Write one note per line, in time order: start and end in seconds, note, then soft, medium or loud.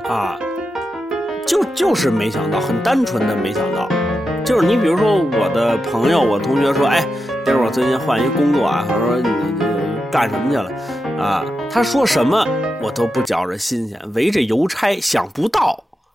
0.04 0.22 G4 medium
0.04 0.27 A#4 medium
0.23 0.40 F4 medium
0.40 0.58 E4 medium
0.40 0.63 C5 medium
0.58 0.75 F4 medium
0.75 0.93 G4 medium
0.75 0.97 A#4 medium
0.93 1.11 E4 medium
1.11 1.28 F4 medium
1.11 1.80 G#4 medium
1.28 1.46 D#4 medium
1.46 1.63 C#4 medium
1.64 1.81 C4 medium
1.82 3.18 A#3 medium
1.82 2.04 C5 medium
1.99 2.21 F3 medium
2.16 2.34 A#4 medium
2.34 2.52 D#3 medium
2.34 2.51 G#4 medium
2.52 2.69 C#3 medium
2.52 3.19 F#4 medium
2.69 2.91 F3 medium
3.03 3.21 F#3 medium
3.20 3.43 G#3 medium
3.20 3.89 C4 medium
3.20 3.38 F4 medium
3.38 3.56 F#4 medium
3.55 3.78 F#3 loud
3.55 3.73 G#4 medium
3.73 3.91 A#4 medium
3.90 4.13 F3 medium
3.90 5.29 A3 medium
3.90 4.09 C5 medium
4.09 4.26 C#5 medium
4.26 4.49 D#3 medium
4.26 4.44 D#5 medium
4.45 4.62 C#5 medium
4.62 4.84 F3 medium
4.62 4.80 C5 medium
4.79 4.97 C#5 medium
4.97 5.20 D#3 medium
4.97 5.15 D#5 medium
5.15 5.33 C5 medium
5.32 6.01 C#3 medium
5.32 5.54 A#3 medium
5.32 5.50 C#5 medium
5.50 5.68 C5 medium
5.68 5.90 C4 medium
5.68 5.86 A#4 medium
5.86 6.02 G#4 medium
6.03 6.26 F3 medium
6.03 6.26 G#3 medium
6.03 6.21 G#4 medium
6.22 6.43 C5 medium
6.39 6.57 D#3 medium
6.39 6.61 G3 medium
6.56 6.74 C#3 medium
6.56 6.74 A#4 medium
6.75 7.44 C3 medium
6.75 7.44 G#3 medium
6.75 6.92 G#4 medium
6.93 7.15 C5 medium
7.29 7.46 C#5 medium
7.47 7.64 A#2 medium
7.47 8.15 A#3 medium
7.47 7.68 D#5 medium
7.65 7.81 C3 medium
7.81 7.98 C#3 medium
7.81 8.04 C#5 medium
8.00 8.17 D#3 medium
8.18 8.34 E3 medium
8.18 8.86 C4 medium
8.18 8.40 C5 medium
8.35 8.52 F3 medium
8.53 8.70 G3 medium
8.53 8.75 A#4 medium
8.72 8.88 F3 medium
8.89 9.06 E3 medium
8.89 9.11 G4 medium
8.89 9.11 C5 medium
9.07 9.23 F3 medium
9.24 9.41 G3 medium
9.24 9.46 E4 medium
9.24 9.46 A#4 medium
9.42 9.59 E3 medium
9.60 9.78 F3 medium
9.60 10.30 F4 medium
9.60 10.30 G#4 medium
9.78 9.95 D#3 medium
9.96 10.14 C#3 medium
10.14 10.32 C3 medium
10.33 10.55 A#2 medium
10.33 10.50 D#4 medium
10.33 10.55 G4 medium
10.50 10.73 C#4 medium
10.69 10.92 C#3 medium
10.69 10.91 F4 medium
10.88 11.05 C4 medium
11.04 11.27 D#3 medium
11.04 11.22 A#3 medium
11.04 11.27 G4 medium
11.23 11.45 C#4 medium
11.41 11.63 C#3 medium
11.41 11.63 G#4 medium
11.59 11.75 D#4 medium
11.76 11.98 A#2 medium
11.76 11.98 F4 medium
11.76 12.44 A#4 medium
12.10 12.32 C3 medium
12.10 12.32 D#4 medium
12.45 12.67 D#3 medium
12.45 13.25 C4 medium
12.45 12.63 C5 medium
12.63 12.85 D#5 medium
12.80 13.02 C#3 medium
12.99 13.16 C#5 medium
13.15 13.25 C3 medium
13.15 13.25 C5 medium